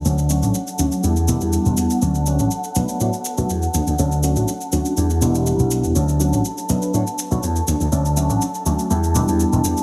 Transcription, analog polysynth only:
\new Staff \with { instrumentName = "Analog polysynth" } { \time 4/4 \key d \major \tempo 4 = 122 <fis a cis' d' a'>16 r16 <fis a cis' d' fis'>16 <fis a cis' d' fis'>16 r8 <fis a cis' d' fis'>8 <g b d' e' g'>16 r16 <g b d' e' g'>4. | <fis a cis' d' fis'>16 r16 <fis a cis' d' fis'>16 <fis a cis' d' fis'>16 r8 <fis a b d' b'>8 <fis a b d' fis'>16 r8 <fis a b d' fis'>16 r4 | <fis a cis' d' a'>16 r16 <fis a cis' d' fis'>16 <fis a cis' d' fis'>16 r8 <fis a cis' d' fis'>8 <g b d' e' g'>16 r16 <g b d' e' g'>4. | <fis a cis' d' fis'>16 r16 <fis a cis' d' fis'>16 <fis a cis' d' fis'>16 r8 <fis a b d' b'>8 <fis a b d' fis'>16 r8 <fis a b d' fis'>16 r4 |
<fis a cis' d' a'>16 r16 <fis a cis' d' fis'>16 <fis a cis' d' fis'>16 r8 <fis a cis' d' fis'>8 <g b d' e' g'>16 r16 <g b d' e' g'>4. | }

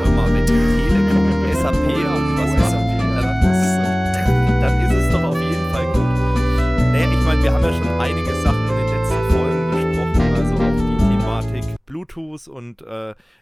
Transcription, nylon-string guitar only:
\new Staff \with { instrumentName = "Nylon-string guitar" } { \time 4/4 \key e \phrygian \tempo 4 = 143 << { <bes d' g'>8 <bes d' g'>8 <bes d' g'>8 r8 <g cis' eis'>8 <g cis' eis'>4 <eis c' e'>8~ | <eis c' e'>4. r8 <f c' e'>8 r8 <f c' e'>8 r8 | <cis' e' a'>8 <cis' e' a'>8 <cis' e' a'>8 r8 <a dis' g'>8 <a dis' g'>4 <b d' g'>8~ | <b d' g'>4. r8 <b d' g'>4 <b d' g'>4 |
<d' a' cis''>8 <d' a' cis''>8 <d' a' cis''>8 r8 <f' gis' d''>8 <f' gis' d''>4 <d' g' c''>8~ | <d' g' c''>4. r8 <d' g' c''>8 r8 <d' g' c''>8 r8 | <bes d' g'>8 <bes d' g'>8 <bes d' g'>4 <g cis' e'>8 <cis' e'>4. | } \\ { e2 dis2 | d2 a,2 | fis2 b,2 | e2 b,2 |
b2 e2 | a2 e2 | e2 a,2 | } >> }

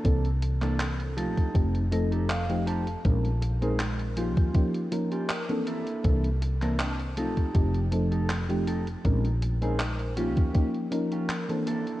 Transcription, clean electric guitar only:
\new Staff \with { instrumentName = "Clean electric guitar" } { \time 4/4 \key ees \mixolydian \tempo 4 = 80 << { r2 r8 ees''8 f''8 a''8 | r1 | r1 | r1 | } \\ { <bes d' e' a'>16 r8 <bes d' e' a'>16 r8 <ees' g' a'>8. r8 <ees' g' a'>16 r8 <ees' g' c''>16 r16 | r8. <c' des' ees' aes'>16 r8 <des' f' g'>8. r8 <des' f' g'>16 r8 <bes d' e' a'>8~ | <bes d' e' a'>16 r8 <bes d' e' bes'>16 r8 <ees' g' a'>8. r8 <ees' g' a'>16 r8 <ees' g' a'>16 r16 | r8. <c' des' ees' aes'>16 r8 <des' f' g'>8. r8 <des' f' g'>16 r8 <bes d' e' a'>8 | } >> }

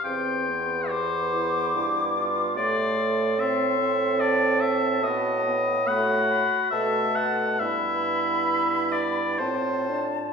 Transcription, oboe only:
\new Staff \with { instrumentName = "Oboe" } { \time 3/4 \key c \major \tempo 4 = 71 g''4 c''4. r8 | \key e \minor d''4 e''4 d''8 e''8 | dis''4 fis''4 e''8 fis''8 | e''4. d''8 c''8 r8 | }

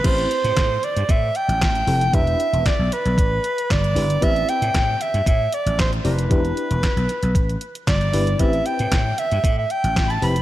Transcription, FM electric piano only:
\new Staff \with { instrumentName = "FM electric piano" } { \time 4/4 \key a \minor \tempo 4 = 115 <c' e' g' c''>4 r2 r8 <c' e' g' a'>16 r16 | <d' e' g' b'>4 r2 r8 <d' e' g' b'>16 r16 | <b c' e' g' b'>4 r2 r8 <c' e' g' d''>16 r16 | <d' e' g' b'>4 r2 r8 <d' e' g' b'>16 r16 |
<c' e' g' b'>4 r2 r8 <c' e' g' b'>16 r16 | }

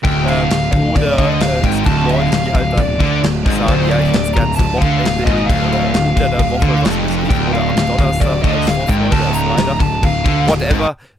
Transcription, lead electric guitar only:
\new Staff \with { instrumentName = "Lead electric guitar" } { \time 4/4 \key c \dorian \tempo 4 = 132 g''8 f''4 f''8 d''8 ees''8 f''8 g''8 | a''8 f''4 f''8 d''4 r4 | c''8 d''4 bes''8 a''8 f''4 ees''8 | f''2. r4 |
g''8 f''4 f''8 d''8 ees''8 f''8 g''8 | a''8 bes''4 a''8 f''4 r4 | }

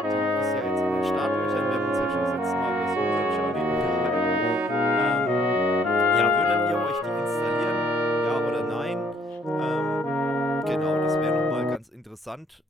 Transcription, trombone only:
\new Staff \with { instrumentName = "Trombone" } { \clef bass \time 4/4 \key gis \dorian \tempo 4 = 102 bis8 cis'8 dis'4 cis'8 bis8 cis'4 | ais4 gis4 ais4. fis8 | \key ees \minor aes4 fis4 aes4 f8 r8 | f8 ees4. d4 f8 f8 |
ges8 aes8 bes8 bes8 aes8 ges8 f8 ees8 | }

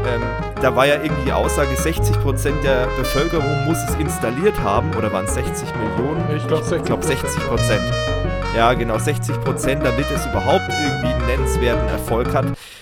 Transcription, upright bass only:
\new Staff \with { instrumentName = "Upright bass" } { \clef bass \time 4/4 \key ees \dorian \tempo 4 = 172 aes,,4. ees,4. des,4~ | des,4. aes,,4. f,,4~ | f,,4. bes,,4. ees,4~ | ees,4. ges,4. ees,4~ |
ees,4. bes,,4. ees,4~ | \key ees \minor ees,4. bes,,4. ges,,4~ | ges,,4. bes,,4. ces,4~ | ces,4. fis,4. c,4~ |
c,4. ces,4 b,,8 bes,,4 | }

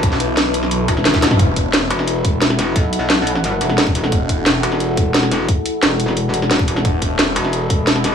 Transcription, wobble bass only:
\new Staff \with { instrumentName = "Wobble bass" } { \clef bass \time 4/4 \key c \lydian \tempo 4 = 176 r2 r8 e,,4 b,,8 | r4. e,,2~ e,,8 | b,,2~ b,,8 e,,4. | r4. e,,2~ e,,8 |
r4 e,,2~ e,,8 e,,8 | r4. e,,2~ e,,8 | }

